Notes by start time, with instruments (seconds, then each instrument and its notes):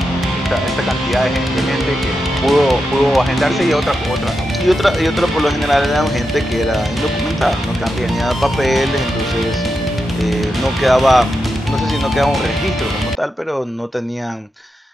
Already playing: distorted electric guitar F2 C3 F3, string section F3 A3 C4 A4 C5
0.01 picked electric bass F1, distorted electric guitar C3, kick
0.07 distorted electric guitar F2 C3
0.15 distorted electric guitar F2 C3
0.23 picked electric bass C2, distorted electric guitar C3 G3 C4, string section E3 G3 C4 G4, kick, china
0.31 distorted electric guitar C3 G3
0.40 distorted electric guitar C3 G3
0.46 picked electric bass G1, distorted electric guitar C3 G3, lead electric guitar E5, kick
0.56 distorted electric guitar C3 G3, kick
0.63 distorted electric guitar C3 G3
0.68 picked electric bass C2, distorted electric guitar C3 G3, lead electric guitar C5, snare, china
0.79 distorted electric guitar C3 G3
0.86 distorted electric guitar C3 G3
0.91 picked electric bass C2, distorted electric guitar C3, kick
0.95 distorted electric guitar G3
1.02 distorted electric guitar C3 G3
1.09 picked electric bass A#1, distorted electric guitar C3 G3, kick, china
1.15 distorted electric guitar C3, lead electric guitar C5
1.19 distorted electric guitar G3
1.26 distorted electric guitar C3 G3
1.33 picked electric bass C2, distorted electric guitar C3 G3, kick
1.40 distorted electric guitar C3 G3
1.47 distorted electric guitar C3 G3, kick
1.55 picked electric bass C2, distorted electric guitar C3 G3, lead electric guitar A#4, snare, china
1.63 distorted electric guitar C3 G3
1.71 distorted electric guitar C3 G3
1.80 distorted electric guitar C3 G3, lead electric guitar A4, kick
1.87 distorted electric guitar C3 G3
1.94 distorted electric guitar C3 G3
2.02 picked electric bass F1, distorted electric guitar F2 C3 F3, string section F3 A3 C4 A4, kick, china
2.11 distorted electric guitar F2 C3
2.17 distorted electric guitar F2 C3
2.25 picked electric bass F1, distorted electric guitar F2 C3, kick
2.33 distorted electric guitar F2 C3, kick
2.40 distorted electric guitar F2 C3
2.47 picked electric bass F1, distorted electric guitar F2, snare, china
2.52 distorted electric guitar F2 C3
2.60 distorted electric guitar F2 C3
2.69 picked electric bass C2, distorted electric guitar C3 G3, string section E3 G3 G4 C5, kick
2.73 distorted electric guitar C4
2.78 distorted electric guitar C3 G3
2.84 distorted electric guitar C3 G3
2.93 picked electric bass C2, distorted electric guitar C3 G3, china
2.99 distorted electric guitar C3 G3
3.08 distorted electric guitar C3 G3
3.15 picked electric bass C2, distorted electric guitar C3 G3, kick
3.22 distorted electric guitar C3 G3, kick
3.29 distorted electric guitar C3 G3
3.37 picked electric bass C2, distorted electric guitar C3 G3, snare, china
3.45 distorted electric guitar C3 G3
3.51 distorted electric guitar C3 G3
3.59 picked electric bass C2, distorted electric guitar C3 G3, snare
3.67 distorted electric guitar C3 G3, floor tom
3.74 distorted electric guitar C3 G3
3.81 picked electric bass D1, distorted electric guitar D2 A2 D3, lead electric guitar F5, kick, open hi-hat
3.94 lead electric guitar G5, kick
4.04 picked electric bass D1, distorted electric guitar D2 A2, lead electric guitar D5, kick, open hi-hat
4.16 distorted electric guitar D2 A2, lead electric guitar C5, kick
4.27 picked electric bass D1, distorted electric guitar D2 A2, lead electric guitar F5, kick, snare, open hi-hat
4.39 lead electric guitar G5, kick
4.50 picked electric bass D1, distorted electric guitar D2 A2, lead electric guitar D5, kick, open hi-hat
4.61 distorted electric guitar D2 A2, lead electric guitar C5, kick
4.72 picked electric bass D1, distorted electric guitar D2 A2, lead electric guitar A4, kick, open hi-hat
4.83 kick
4.94 picked electric bass F1, distorted electric guitar D2 A2, kick, open hi-hat
5.06 distorted electric guitar D2 A2, kick
5.14 picked electric bass A1, distorted electric guitar D2 A2 D3, kick, snare, open hi-hat
5.18 distorted electric guitar D2 A2 D3
5.28 kick
5.39 picked electric bass D1, distorted electric guitar D2 A2 D3, kick, open hi-hat
5.51 distorted electric guitar D2 A2, kick
5.62 picked electric bass D1, distorted electric guitar D2 A2 D3, kick, open hi-hat
5.73 kick
5.84 picked electric bass D1, distorted electric guitar D2 A2, lead electric guitar D5, kick, open hi-hat
5.96 distorted electric guitar D2 A2, kick
6.06 picked electric bass D1, distorted electric guitar D2 A2, kick, snare, open hi-hat
6.18 kick
6.29 picked electric bass D1, distorted electric guitar D2 A2, kick, open hi-hat
6.40 distorted electric guitar D2 A2, kick
6.52 picked electric bass D1, distorted electric guitar D2 A2, lead electric guitar D5, kick, open hi-hat
6.63 kick
6.74 picked electric bass F1, distorted electric guitar D2 A2, lead electric guitar C5, kick, open hi-hat
6.86 distorted electric guitar D2 A2, kick
6.96 picked electric bass A1, distorted electric guitar D2 A2 D3, lead electric guitar D5, kick, snare, open hi-hat
7.08 kick
7.18 picked electric bass A1, distorted electric guitar D2 A2 D3, kick, open hi-hat
7.30 distorted electric guitar D2 A2, kick
7.41 picked electric bass A#1, distorted electric guitar A#2 F3 A#3, kick, open hi-hat
7.53 kick
7.64 picked electric bass A#1, distorted electric guitar A#2 F3, kick, open hi-hat
7.75 distorted electric guitar A#2 F3, kick
7.86 picked electric bass A#1, distorted electric guitar A#2 F3, kick, snare, open hi-hat
7.98 kick
8.08 picked electric bass A#1, distorted electric guitar A#2 F3, lead electric guitar A#5, kick, open hi-hat
8.18 distorted electric guitar A#2 F3, kick
8.30 picked electric bass A#1, distorted electric guitar A#2 F3, lead electric guitar C6, kick, open hi-hat
8.42 lead electric guitar A#5, kick
8.52 picked electric bass D2, distorted electric guitar A#2 F3, lead electric guitar G5, kick, open hi-hat
8.63 distorted electric guitar A#2 F3, lead electric guitar A5, kick
8.74 picked electric bass F1, distorted electric guitar A#2 F3 A#3, lead electric guitar G5, kick, snare, open hi-hat
8.87 lead electric guitar D5, kick
8.97 picked electric bass A#1, distorted electric guitar A#2 F3 A#3, lead electric guitar F5, kick, open hi-hat
9.08 distorted electric guitar A#2 F3, lead electric guitar D5, kick
9.19 picked electric bass A#1, distorted electric guitar A#2 F3 A#3, lead electric guitar A#4, kick, open hi-hat
9.31 kick
9.42 picked electric bass A#1, distorted electric guitar A#2 F3, lead electric guitar D5, kick, open hi-hat
9.54 distorted electric guitar A#2 F3, kick
9.65 picked electric bass A#1, distorted electric guitar A#2 F3, kick, snare, open hi-hat
9.76 kick
9.87 picked electric bass A#1, distorted electric guitar A#2 F3, kick, open hi-hat
9.98 distorted electric guitar A#2 F3, kick
10.09 picked electric bass A#1, distorted electric guitar A#2 F3, kick, open hi-hat
10.21 kick
10.32 picked electric bass D2, distorted electric guitar A#2 F3, kick, open hi-hat
10.43 distorted electric guitar A#2 F3, kick
10.53 picked electric bass F1, distorted electric guitar A#2 F3 A#3, kick, snare, open hi-hat
10.66 kick
10.76 picked electric bass C#2, distorted electric guitar A#2 F3 A#3, kick, open hi-hat
10.87 distorted electric guitar A#2 F3, kick
10.97 picked electric bass D1, distorted electric guitar D2 A2 D3, kick, open hi-hat
11.11 kick
11.21 picked electric bass D1, distorted electric guitar D2 A2, kick, open hi-hat
11.32 distorted electric guitar D2 A2, kick
11.43 picked electric bass D1, distorted electric guitar D2 A2, kick, snare, open hi-hat
11.56 kick
11.65 picked electric bass D1, distorted electric guitar D2 A2, lead electric guitar A5, kick, open hi-hat
11.76 distorted electric guitar D2 A2, kick
11.89 picked electric bass D1, distorted electric guitar D2 A2, lead electric guitar C6, kick, open hi-hat
12.01 lead electric guitar A5, kick
12.10 picked electric bass F1, distorted electric guitar D2 A2, lead electric guitar G5, kick, open hi-hat
12.22 distorted electric guitar D2 A2, lead electric guitar A5, kick
12.33 picked electric bass A1, distorted electric guitar D2 A2 D3, lead electric guitar G5, kick, snare, open hi-hat
12.45 lead electric guitar D5, kick
12.55 picked electric bass D1, distorted electric guitar D2 A2 D3, lead electric guitar F5, kick, open hi-hat
12.67 distorted electric guitar D2 A2, lead electric guitar D5, kick
12.78 picked electric bass D1, distorted electric guitar D2 A2 D3, lead electric guitar A4, kick, open hi-hat
12.90 kick
13.01 picked electric bass D1, distorted electric guitar D2 A2, lead electric guitar D5, kick, open hi-hat
13.12 distorted electric guitar D2 A2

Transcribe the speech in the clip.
esta, esta cantidad de, gen- de gente que pudo pudo agendarse y, Y- otra otra no. pues. Y otra, y otra por lo general eran gente que era indocumentada, ¿no? Que También. no tenía papeles, entonces eh, no quedaba, no sé si no quedaba un registro como tal, pero no tenían